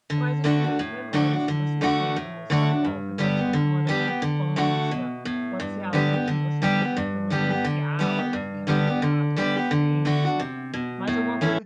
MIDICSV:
0, 0, Header, 1, 2, 480
1, 0, Start_track
1, 0, Key_signature, 2, "major"
1, 0, Tempo, 342857
1, 143, Time_signature, 4, 2, 24, 8
1, 16225, End_track
2, 0, Start_track
2, 0, Title_t, "Steel-string acoustic guitar"
2, 0, Program_c, 0, 25
2, 138, Note_on_c, 0, 50, 83
2, 597, Note_off_c, 0, 50, 0
2, 613, Note_on_c, 0, 50, 93
2, 623, Note_on_c, 0, 57, 91
2, 633, Note_on_c, 0, 62, 92
2, 645, Note_on_c, 0, 66, 105
2, 880, Note_off_c, 0, 66, 0
2, 888, Note_off_c, 0, 50, 0
2, 893, Note_off_c, 0, 57, 0
2, 897, Note_on_c, 0, 66, 65
2, 898, Note_off_c, 0, 62, 0
2, 929, Note_on_c, 0, 62, 50
2, 1092, Note_off_c, 0, 66, 0
2, 1108, Note_off_c, 0, 62, 0
2, 1109, Note_on_c, 0, 45, 86
2, 1581, Note_on_c, 0, 50, 92
2, 1592, Note_on_c, 0, 57, 92
2, 1599, Note_on_c, 0, 62, 100
2, 1610, Note_on_c, 0, 66, 96
2, 1851, Note_off_c, 0, 66, 0
2, 1853, Note_off_c, 0, 50, 0
2, 1858, Note_off_c, 0, 57, 0
2, 1861, Note_off_c, 0, 62, 0
2, 1868, Note_on_c, 0, 66, 54
2, 1902, Note_on_c, 0, 62, 45
2, 2028, Note_off_c, 0, 45, 0
2, 2058, Note_off_c, 0, 66, 0
2, 2073, Note_on_c, 0, 50, 86
2, 2075, Note_off_c, 0, 62, 0
2, 2516, Note_off_c, 0, 50, 0
2, 2533, Note_on_c, 0, 50, 79
2, 2543, Note_on_c, 0, 57, 91
2, 2559, Note_on_c, 0, 62, 94
2, 2572, Note_on_c, 0, 66, 106
2, 3000, Note_off_c, 0, 50, 0
2, 3005, Note_off_c, 0, 57, 0
2, 3013, Note_off_c, 0, 62, 0
2, 3020, Note_off_c, 0, 66, 0
2, 3029, Note_on_c, 0, 45, 87
2, 3498, Note_on_c, 0, 50, 97
2, 3515, Note_on_c, 0, 57, 88
2, 3519, Note_on_c, 0, 62, 91
2, 3529, Note_on_c, 0, 66, 107
2, 3767, Note_off_c, 0, 66, 0
2, 3773, Note_off_c, 0, 50, 0
2, 3781, Note_off_c, 0, 57, 0
2, 3783, Note_off_c, 0, 62, 0
2, 3784, Note_on_c, 0, 66, 54
2, 3824, Note_on_c, 0, 62, 44
2, 3950, Note_off_c, 0, 45, 0
2, 3978, Note_off_c, 0, 66, 0
2, 3983, Note_on_c, 0, 43, 83
2, 3998, Note_off_c, 0, 62, 0
2, 4453, Note_on_c, 0, 50, 84
2, 4466, Note_on_c, 0, 55, 91
2, 4478, Note_on_c, 0, 59, 90
2, 4482, Note_on_c, 0, 67, 92
2, 4725, Note_off_c, 0, 67, 0
2, 4731, Note_off_c, 0, 50, 0
2, 4737, Note_off_c, 0, 55, 0
2, 4742, Note_on_c, 0, 67, 60
2, 4744, Note_off_c, 0, 59, 0
2, 4769, Note_on_c, 0, 59, 51
2, 4907, Note_off_c, 0, 43, 0
2, 4938, Note_off_c, 0, 67, 0
2, 4946, Note_on_c, 0, 50, 89
2, 4951, Note_off_c, 0, 59, 0
2, 5400, Note_off_c, 0, 50, 0
2, 5417, Note_on_c, 0, 50, 90
2, 5437, Note_on_c, 0, 55, 89
2, 5441, Note_on_c, 0, 59, 100
2, 5452, Note_on_c, 0, 67, 107
2, 5688, Note_off_c, 0, 67, 0
2, 5694, Note_off_c, 0, 50, 0
2, 5704, Note_off_c, 0, 55, 0
2, 5705, Note_on_c, 0, 67, 54
2, 5706, Note_off_c, 0, 59, 0
2, 5729, Note_on_c, 0, 59, 46
2, 5900, Note_off_c, 0, 67, 0
2, 5906, Note_on_c, 0, 50, 91
2, 5912, Note_off_c, 0, 59, 0
2, 6369, Note_off_c, 0, 50, 0
2, 6386, Note_on_c, 0, 50, 92
2, 6395, Note_on_c, 0, 57, 86
2, 6407, Note_on_c, 0, 62, 94
2, 6415, Note_on_c, 0, 66, 97
2, 6850, Note_off_c, 0, 50, 0
2, 6854, Note_off_c, 0, 57, 0
2, 6860, Note_off_c, 0, 62, 0
2, 6865, Note_off_c, 0, 66, 0
2, 6879, Note_on_c, 0, 47, 86
2, 7337, Note_off_c, 0, 47, 0
2, 7355, Note_on_c, 0, 45, 91
2, 7815, Note_off_c, 0, 45, 0
2, 7834, Note_on_c, 0, 43, 86
2, 8299, Note_on_c, 0, 50, 84
2, 8313, Note_on_c, 0, 55, 96
2, 8323, Note_on_c, 0, 59, 89
2, 8328, Note_on_c, 0, 67, 101
2, 8569, Note_off_c, 0, 67, 0
2, 8577, Note_off_c, 0, 50, 0
2, 8584, Note_off_c, 0, 55, 0
2, 8586, Note_on_c, 0, 67, 65
2, 8589, Note_off_c, 0, 59, 0
2, 8617, Note_on_c, 0, 59, 48
2, 8755, Note_off_c, 0, 43, 0
2, 8782, Note_off_c, 0, 67, 0
2, 8785, Note_on_c, 0, 50, 92
2, 8798, Note_off_c, 0, 59, 0
2, 9246, Note_off_c, 0, 50, 0
2, 9263, Note_on_c, 0, 50, 89
2, 9276, Note_on_c, 0, 55, 92
2, 9284, Note_on_c, 0, 59, 95
2, 9295, Note_on_c, 0, 67, 104
2, 9530, Note_off_c, 0, 67, 0
2, 9539, Note_off_c, 0, 50, 0
2, 9545, Note_off_c, 0, 55, 0
2, 9547, Note_on_c, 0, 67, 59
2, 9549, Note_off_c, 0, 59, 0
2, 9581, Note_on_c, 0, 59, 47
2, 9743, Note_off_c, 0, 67, 0
2, 9751, Note_on_c, 0, 43, 92
2, 9760, Note_off_c, 0, 59, 0
2, 10225, Note_on_c, 0, 50, 84
2, 10238, Note_on_c, 0, 55, 81
2, 10245, Note_on_c, 0, 59, 89
2, 10256, Note_on_c, 0, 67, 94
2, 10490, Note_off_c, 0, 67, 0
2, 10500, Note_off_c, 0, 50, 0
2, 10506, Note_off_c, 0, 55, 0
2, 10506, Note_on_c, 0, 67, 60
2, 10510, Note_off_c, 0, 59, 0
2, 10546, Note_on_c, 0, 59, 48
2, 10673, Note_off_c, 0, 43, 0
2, 10702, Note_on_c, 0, 50, 86
2, 10703, Note_off_c, 0, 67, 0
2, 10722, Note_off_c, 0, 59, 0
2, 11166, Note_off_c, 0, 50, 0
2, 11183, Note_on_c, 0, 50, 90
2, 11200, Note_on_c, 0, 55, 89
2, 11209, Note_on_c, 0, 59, 103
2, 11216, Note_on_c, 0, 67, 95
2, 11437, Note_off_c, 0, 67, 0
2, 11454, Note_on_c, 0, 67, 57
2, 11459, Note_off_c, 0, 50, 0
2, 11467, Note_off_c, 0, 55, 0
2, 11468, Note_off_c, 0, 59, 0
2, 11484, Note_on_c, 0, 59, 41
2, 11656, Note_off_c, 0, 67, 0
2, 11663, Note_on_c, 0, 43, 86
2, 11671, Note_off_c, 0, 59, 0
2, 12136, Note_on_c, 0, 50, 88
2, 12150, Note_on_c, 0, 55, 91
2, 12163, Note_on_c, 0, 59, 86
2, 12176, Note_on_c, 0, 67, 96
2, 12403, Note_off_c, 0, 67, 0
2, 12414, Note_off_c, 0, 50, 0
2, 12420, Note_on_c, 0, 67, 60
2, 12422, Note_off_c, 0, 55, 0
2, 12428, Note_off_c, 0, 59, 0
2, 12456, Note_on_c, 0, 59, 49
2, 12588, Note_off_c, 0, 43, 0
2, 12618, Note_off_c, 0, 67, 0
2, 12630, Note_on_c, 0, 50, 87
2, 12636, Note_off_c, 0, 59, 0
2, 13094, Note_off_c, 0, 50, 0
2, 13110, Note_on_c, 0, 50, 86
2, 13123, Note_on_c, 0, 55, 96
2, 13132, Note_on_c, 0, 59, 103
2, 13139, Note_on_c, 0, 67, 107
2, 13376, Note_off_c, 0, 67, 0
2, 13381, Note_off_c, 0, 50, 0
2, 13387, Note_off_c, 0, 55, 0
2, 13392, Note_off_c, 0, 59, 0
2, 13393, Note_on_c, 0, 67, 60
2, 13418, Note_on_c, 0, 59, 46
2, 13584, Note_off_c, 0, 67, 0
2, 13592, Note_on_c, 0, 50, 91
2, 13597, Note_off_c, 0, 59, 0
2, 14052, Note_off_c, 0, 50, 0
2, 14069, Note_on_c, 0, 50, 77
2, 14075, Note_on_c, 0, 57, 89
2, 14086, Note_on_c, 0, 62, 88
2, 14098, Note_on_c, 0, 66, 101
2, 14329, Note_off_c, 0, 66, 0
2, 14339, Note_off_c, 0, 50, 0
2, 14342, Note_off_c, 0, 57, 0
2, 14345, Note_on_c, 0, 66, 58
2, 14348, Note_off_c, 0, 62, 0
2, 14378, Note_on_c, 0, 62, 58
2, 14539, Note_off_c, 0, 66, 0
2, 14553, Note_on_c, 0, 48, 86
2, 14555, Note_off_c, 0, 62, 0
2, 15011, Note_off_c, 0, 48, 0
2, 15029, Note_on_c, 0, 47, 90
2, 15488, Note_off_c, 0, 47, 0
2, 15504, Note_on_c, 0, 45, 89
2, 15975, Note_on_c, 0, 52, 94
2, 15984, Note_on_c, 0, 57, 91
2, 15991, Note_on_c, 0, 61, 92
2, 16002, Note_on_c, 0, 64, 94
2, 16225, Note_off_c, 0, 45, 0
2, 16225, Note_off_c, 0, 52, 0
2, 16225, Note_off_c, 0, 57, 0
2, 16225, Note_off_c, 0, 61, 0
2, 16225, Note_off_c, 0, 64, 0
2, 16225, End_track
0, 0, End_of_file